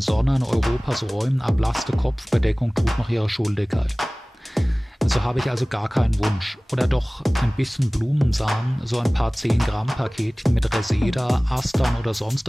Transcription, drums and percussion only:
0.08 kick loud
0.08 closed hi-hat medium
0.36 closed hi-hat soft
0.40 closed hi-hat soft
0.44 closed hi-hat soft
0.49 closed hi-hat soft
0.53 kick loud
0.53 closed hi-hat medium
0.64 clap loud
0.64 closed hi-hat medium
0.92 clap medium
0.92 closed hi-hat soft
1.09 cross-stick soft
1.09 closed hi-hat medium
1.20 closed hi-hat medium
1.48 kick loud
1.65 closed hi-hat soft
1.77 clap loud
1.77 closed hi-hat medium
1.93 kick medium
2.27 closed hi-hat medium
2.32 kick loud
2.32 closed hi-hat medium
2.77 kick loud
2.77 closed hi-hat soft
2.89 clap loud
2.89 closed hi-hat medium
3.45 closed hi-hat medium
3.73 kick medium
3.89 closed hi-hat soft
4.01 clap loud
4.01 closed hi-hat medium
4.45 closed hi-hat medium
4.57 kick loud
4.57 closed hi-hat medium
5.01 kick loud
5.01 closed hi-hat medium
5.13 clap loud
5.13 closed hi-hat medium
5.41 clap medium
5.57 cross-stick soft
5.57 closed hi-hat medium
5.97 kick loud
6.13 closed hi-hat soft
6.25 clap loud
6.25 closed hi-hat medium
6.69 closed hi-hat medium
6.81 kick loud
6.81 closed hi-hat medium
7.25 kick loud
7.25 closed hi-hat medium
7.37 clap loud
7.37 closed hi-hat medium
7.82 closed hi-hat medium
7.93 closed hi-hat medium
8.21 kick medium
8.38 closed hi-hat soft
8.49 clap loud
8.49 closed hi-hat medium
8.94 closed hi-hat medium
9.05 kick loud
9.05 closed hi-hat medium
9.33 closed hi-hat soft
9.50 kick loud
9.50 closed hi-hat medium
9.62 clap loud
9.62 closed hi-hat medium
9.90 clap medium
9.90 closed hi-hat soft
10.06 cross-stick soft
10.18 closed hi-hat medium
10.45 kick loud
10.45 closed hi-hat soft
10.62 closed hi-hat medium
10.74 clap loud
10.74 closed hi-hat medium
10.90 kick medium
11.02 high tom medium
11.18 closed hi-hat medium
11.30 kick loud
11.30 closed hi-hat medium
11.30 shaker soft
11.57 shaker loud
11.74 kick loud
11.74 closed hi-hat medium
11.74 shaker soft
11.86 clap loud
11.86 closed hi-hat medium
11.86 shaker soft
12.14 shaker medium
12.30 closed hi-hat medium
12.30 shaker medium

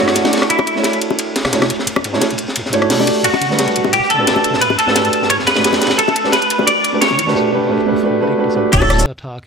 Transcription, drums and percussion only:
0.08 cross-stick soft
0.08 snare loud
0.08 ride medium
0.15 snare loud
0.15 closed hi-hat medium
0.15 ride medium
0.25 snare loud
0.25 ride medium
0.25 high bongo soft
0.33 snare medium
0.33 closed hi-hat medium
0.33 ride medium
0.37 snare medium
0.37 ride medium
0.41 cross-stick soft
0.41 snare loud
0.41 ride medium
0.50 closed hi-hat medium
0.50 ride medium
0.59 cross-stick soft
0.59 ride soft
0.59 high bongo medium
0.67 closed hi-hat medium
0.67 ride medium
0.76 snare soft
0.84 snare loud
0.84 closed hi-hat medium
0.84 ride medium
0.93 closed hi-hat soft
0.93 ride soft
1.01 closed hi-hat medium
1.01 ride medium
1.10 high bongo medium
1.19 closed hi-hat medium
1.19 ride medium
1.36 snare medium
1.36 closed hi-hat medium
1.36 ride medium
1.45 cross-stick soft
1.45 snare loud
1.45 ride medium
1.53 snare loud
1.53 closed hi-hat medium
1.53 ride medium
1.62 cross-stick soft
1.62 snare loud
1.62 ride medium
1.62 high bongo medium
1.70 closed hi-hat medium
1.70 ride medium
1.79 snare medium
1.87 closed hi-hat medium
1.87 ride medium
1.96 cross-stick soft
1.96 high bongo medium
2.04 closed hi-hat medium
2.04 ride medium
2.14 snare medium
2.21 snare loud
2.21 closed hi-hat medium
2.21 ride medium
2.31 closed hi-hat soft
2.38 closed hi-hat medium
2.38 ride medium
2.48 snare medium
2.56 closed hi-hat medium
2.56 ride medium
2.66 snare soft
2.73 closed hi-hat medium
2.73 ride medium
2.82 cross-stick soft
2.82 ride soft
2.90 snare loud
2.90 closed hi-hat medium
2.90 open hi-hat medium
3.00 snare soft
3.00 high bongo medium
3.07 closed hi-hat medium
3.07 ride medium
3.24 closed hi-hat medium
3.24 ride medium
3.34 ride soft
3.34 high bongo medium
3.41 closed hi-hat medium
3.41 ride medium
3.51 snare soft
3.59 snare loud
3.59 closed hi-hat medium
3.59 ride medium
3.67 closed hi-hat soft
3.67 ride soft
3.76 closed hi-hat medium
3.76 ride medium
3.84 high bongo medium
3.93 closed hi-hat medium
3.93 ride medium
4.10 closed hi-hat medium
4.10 ride medium
4.27 snare loud
4.27 closed hi-hat medium
4.27 ride medium
4.36 high bongo soft
4.44 closed hi-hat medium
4.44 ride medium
4.54 snare medium
4.62 closed hi-hat medium
4.62 ride medium
4.70 high bongo medium
4.79 closed hi-hat medium
4.79 ride medium
4.88 snare medium
4.96 snare loud
4.96 closed hi-hat medium
4.96 ride medium
5.05 closed hi-hat soft
5.13 closed hi-hat medium
5.13 ride medium
5.23 snare soft
5.30 closed hi-hat medium
5.30 ride loud
5.39 snare soft
5.47 snare loud
5.47 closed hi-hat medium
5.47 ride medium
5.56 snare loud
5.56 ride medium
5.64 snare loud
5.64 closed hi-hat medium
5.64 ride medium
5.73 snare loud
5.73 ride medium
5.73 high bongo soft
5.81 snare medium
5.81 closed hi-hat medium
5.81 ride medium
5.86 snare medium
5.86 ride medium
5.90 snare loud
5.90 ride medium
5.99 closed hi-hat loud
5.99 ride loud
6.08 ride soft
6.08 high bongo medium
6.16 closed hi-hat medium
6.16 ride medium
6.24 snare soft
6.32 snare loud
6.32 closed hi-hat medium
6.32 ride medium
6.42 closed hi-hat soft
6.42 ride soft
6.50 closed hi-hat medium
6.50 ride medium
6.59 high bongo medium
6.67 closed hi-hat loud
6.67 ride medium
6.84 closed hi-hat medium
6.84 ride medium
7.01 snare loud
7.01 closed hi-hat medium
7.01 ride medium
7.11 high bongo soft
7.19 closed hi-hat medium
7.19 ride medium
7.28 snare soft
8.73 kick loud
8.73 closed hi-hat loud
8.73 ride medium
8.73 crash loud
8.73 shaker soft
8.82 cross-stick soft
8.82 ride soft
8.82 high bongo medium
8.90 cross-stick medium
8.90 closed hi-hat medium
8.90 ride medium
8.90 shaker soft
8.99 snare soft
8.99 shaker medium

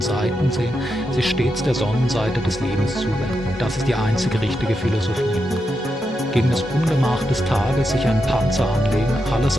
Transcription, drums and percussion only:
5.16 cabasa medium
5.33 cabasa soft
5.51 high conga soft
5.51 cabasa medium
5.68 cabasa soft
5.85 cabasa medium
6.02 cabasa soft
6.19 cabasa medium
6.36 high conga soft
6.36 cabasa soft
6.53 cabasa medium
6.70 cabasa soft
6.87 cabasa medium
7.04 cabasa soft
7.21 high conga soft
7.21 cabasa medium
7.38 cabasa soft
7.55 cabasa medium
7.72 cabasa soft
7.89 cabasa medium
8.06 high conga soft
8.06 cabasa soft
8.23 cabasa medium
8.40 cabasa soft
8.57 cabasa medium
8.75 cabasa soft
8.92 high conga soft
8.92 cabasa medium
9.09 cabasa soft
9.26 cabasa medium
9.43 cabasa soft

